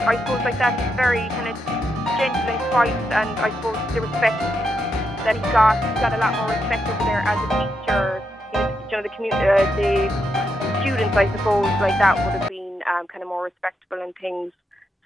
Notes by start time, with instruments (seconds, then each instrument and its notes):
Already playing: upright bass A1, nylon-string guitar C3
0.00 nylon-string guitar G#3 D#4 G4, cavaquinho F4 G#4 C5 D#5, grand piano F5
0.11 cavaquinho G#4 C5 D#5, pandeiro, shaker, surdo
0.26 upright bass A#1, nylon-string guitar A#2 G#3 C4 D4, cavaquinho D4 A#4 F5 G#5, grand piano G#5, pandeiro, shaker, surdo
0.39 cavaquinho A#4 F5 G#5, pandeiro, tamborim, shaker
0.51 upright bass G#2, muted cavaquinho stroke, pandeiro, shaker
0.63 nylon-string guitar G#3 C4 D4, cavaquinho A#4 F5 G#5, pandeiro, tamborim, shaker
0.78 upright bass G2, nylon-string guitar F3, cavaquinho D4 A#4 F5 G#5, pandeiro, tamborim, shaker, surdo
0.92 pandeiro, shaker, surdo
1.02 upright bass F2, nylon-string guitar G#3 C4 D4, cavaquinho D4 A#4 F5 G#5, pandeiro, shaker
1.15 cavaquinho A#4 F5 G#5, pandeiro, shaker, surdo
1.30 upright bass D#2, nylon-string guitar D#3 G3 A#3 D4, cavaquinho D4 G4 D5 D#5, pandeiro, tamborim, shaker, surdo
1.43 cavaquinho G4 D5 D#5, pandeiro, shaker
1.55 muted cavaquinho stroke, pandeiro, shaker
1.66 upright bass A#1, nylon-string guitar G3 A#3 D4, cavaquinho G4 D5 D#5, pandeiro, tamborim, shaker, surdo
1.82 nylon-string guitar A#2, upright bass D#3, pandeiro, shaker, surdo
1.95 nylon-string guitar G3 A#3 D4, cavaquinho G4 D5 D#5, pandeiro, shaker
2.06 cavaquinho D4 G4 D5 D#5, grand piano A#5, pandeiro, tamborim
2.19 cavaquinho G4 D5 D#5, grand piano G#5, pandeiro, shaker, surdo
2.34 upright bass D#2, nylon-string guitar D#3 G3 A#3 D4, cavaquinho D4 G4 D5 D#5, grand piano G5, pandeiro, shaker, surdo
2.47 cavaquinho G4 D5 D#5, pandeiro, tamborim, shaker
2.59 grand piano C5, muted cavaquinho stroke, pandeiro, shaker
2.71 upright bass A#1, nylon-string guitar G3 A#3 D4, cavaquinho G4 D5 D#5, pandeiro, tamborim, shaker
2.85 upright bass A#1, nylon-string guitar A#2, cavaquinho D4 G4 D5 D#5, pandeiro, tamborim, shaker, surdo
2.98 nylon-string guitar G3 A#3 D4, pandeiro, shaker, surdo
3.11 cavaquinho D4 G4 D5 D#5, pandeiro, shaker
3.22 upright bass D#2, cavaquinho G4 D5 D#5, pandeiro, shaker, surdo
3.37 upright bass D2, nylon-string guitar D3 F3 C4 E4, cavaquinho F4 A4 C5 D5, pandeiro, tamborim, shaker, surdo
3.50 nylon-string guitar F3 C4 E4, cavaquinho A4 C5 D5, pandeiro, shaker
3.62 muted cavaquinho stroke, pandeiro, shaker
3.74 upright bass A1, cavaquinho A4 C5 D5, pandeiro, tamborim, shaker, surdo
3.89 nylon-string guitar A2 F3 C4 E4, upright bass D3, pandeiro, shaker, surdo
4.02 cavaquinho A4 C5 D5, pandeiro, shaker
4.12 nylon-string guitar F3 C4 E4, cavaquinho F4 A4 C5, grand piano F5, pandeiro, tamborim, shaker
4.16 cavaquinho D5
4.24 cavaquinho C5 D5, grand piano E5, pandeiro, shaker, surdo
4.29 cavaquinho A4
4.38 upright bass G1, nylon-string guitar G2 F3 B3 D#4, cavaquinho D4 G4, grand piano F5, pandeiro, shaker, surdo
4.42 cavaquinho B4 F5
4.54 cavaquinho G4 B4 F5, pandeiro, tamborim, shaker
4.65 grand piano G5, muted cavaquinho stroke, pandeiro, shaker
4.77 upright bass D2, nylon-string guitar F3 B3 D#4, cavaquinho G4 B4 F5, pandeiro, tamborim, shaker
4.92 upright bass D2, nylon-string guitar D3, cavaquinho D4 G4 B4 F5, pandeiro, tamborim, shaker, surdo
5.06 pandeiro, shaker, surdo
5.18 nylon-string guitar F3 B3 D#4, cavaquinho D4 G4 B4 F5, pandeiro
5.30 upright bass G1, cavaquinho G4 B4 F5, pandeiro, shaker, surdo
5.43 upright bass C2, nylon-string guitar C3 F3 A#3 D#4, cavaquinho D#4 A#4 C5 D#5, grand piano D5, pandeiro, tamborim, shaker, surdo
5.57 cavaquinho A#4 C5, pandeiro, shaker
5.69 grand piano F5, muted cavaquinho stroke, pandeiro
5.82 upright bass G2, nylon-string guitar F3 A#3 D#4, cavaquinho A#4 C5 D#5, pandeiro, tamborim, shaker, surdo
5.96 nylon-string guitar G2, upright bass C3, grand piano G5, pandeiro, shaker, surdo
6.10 cavaquinho A#4 C5 D#5, pandeiro, shaker
6.22 nylon-string guitar F3 A#3 D#4, cavaquinho D#4 A#4 C5 D#5, pandeiro, tamborim, shaker
6.33 cavaquinho A#4 C5 D#5, grand piano G#5, pandeiro, shaker, surdo
6.48 upright bass C2, nylon-string guitar C3, cavaquinho D#4 A#4 C5 D#5, grand piano F5, pandeiro, shaker, surdo
6.61 nylon-string guitar F3 A#3 D#4, cavaquinho A#4 C5 D#5, pandeiro, tamborim, shaker
6.73 grand piano G#5, muted cavaquinho stroke, pandeiro, shaker
6.85 upright bass G2, cavaquinho A#4 C5 D#5, pandeiro, tamborim, shaker
7.00 nylon-string guitar G2 F3 A#3 D#4, upright bass G2, cavaquinho D#4 A#4 C5 D#5, grand piano A#5, pandeiro, tamborim, shaker, surdo
7.14 pandeiro, shaker, surdo
7.25 cavaquinho D#4 A#4 C5 D#5, pandeiro, shaker
7.36 upright bass C2, cavaquinho A#4 C5 D#5, grand piano C6, pandeiro, shaker, surdo
7.50 upright bass C2, nylon-string guitar G3 A#3 C4, cavaquinho A#4 C5 D#5, grand piano C5 D#5 G5, surdo
7.88 upright bass C2, nylon-string guitar G3 A#3 C4, cavaquinho A#4 C5 D#5, grand piano C5 D#5 G5, surdo
8.54 upright bass C2, nylon-string guitar G3 A#3 C4, cavaquinho A#4 C5 D#5, grand piano C5 D#5 G5, surdo
9.31 upright bass C2, nylon-string guitar G3 A#3 C4, cavaquinho A#4 C5 D#5, grand piano C5 D#5 G5, surdo
9.56 upright bass C2, nylon-string guitar C3 A#3 D#4 G4, cavaquinho D#4 A#4 C5, grand piano D#5, pandeiro, tamborim, shaker, surdo
9.61 cavaquinho D#5
9.72 cavaquinho A#4 C5 D#5, pandeiro, shaker
9.83 grand piano F5, muted cavaquinho stroke, pandeiro, shaker
9.95 nylon-string guitar A#3 D#4 G4, cavaquinho A#4 C5 D#5, pandeiro, tamborim, shaker, surdo
10.10 nylon-string guitar G2, upright bass C3, pandeiro, shaker, surdo
10.23 cavaquinho A#4 C5 D#5, pandeiro, shaker
10.34 nylon-string guitar A#3 D#4 G4, cavaquinho D#4 A#4 C5 D#5, grand piano G5, pandeiro, tamborim, shaker
10.47 cavaquinho A#4 C5 D#5, pandeiro, shaker, surdo
10.60 upright bass G2, nylon-string guitar C3 A#3 D#4 G4, cavaquinho D#4 A#4 C5 D#5, grand piano D#5, pandeiro, shaker, surdo
10.73 cavaquinho A#4 C5 D#5, pandeiro, tamborim, shaker
10.86 muted cavaquinho stroke, pandeiro, shaker
10.98 nylon-string guitar A#3 D#4 G4, cavaquinho A#4 C5 D#5, pandeiro, tamborim, shaker
11.12 upright bass G#1, nylon-string guitar G2, cavaquinho D#4 A#4 C5 D#5, pandeiro, tamborim, shaker, surdo
11.27 nylon-string guitar A#3 D#4 G4, pandeiro, shaker, surdo
11.37 cavaquinho D#4 A#4 C5 D#5, pandeiro, shaker, surdo
11.49 nylon-string guitar F3 A#3 C#4, cavaquinho A#4 C5 D#5, pandeiro, shaker, surdo
11.63 upright bass G1, nylon-string guitar G2, cavaquinho F4 A#4 C#5 G5, grand piano A5, pandeiro, tamborim, shaker, surdo
11.77 cavaquinho A#4 C#5 G5, pandeiro, shaker
11.89 nylon-string guitar F3 A#3 C#4, grand piano G5, muted cavaquinho stroke, pandeiro, shaker
12.01 cavaquinho A#4 C#5 G5, pandeiro, tamborim, shaker, surdo
12.16 upright bass A#1, nylon-string guitar G2, grand piano F5, pandeiro, shaker, surdo
12.29 nylon-string guitar F3 A#3 C#4, cavaquinho A#4 C#5 G5, pandeiro, shaker
12.41 cavaquinho F4 A#4 C#5 G5, grand piano D#5, pandeiro, tamborim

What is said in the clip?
I suppose like that. He's very kind of gentle and quiet, and I suppose the respect that he got, he got a lot more respect over there as a teacher. He was, you know, the commu- uh, the students, I suppose, like that would have been um, kind of more respectful and things.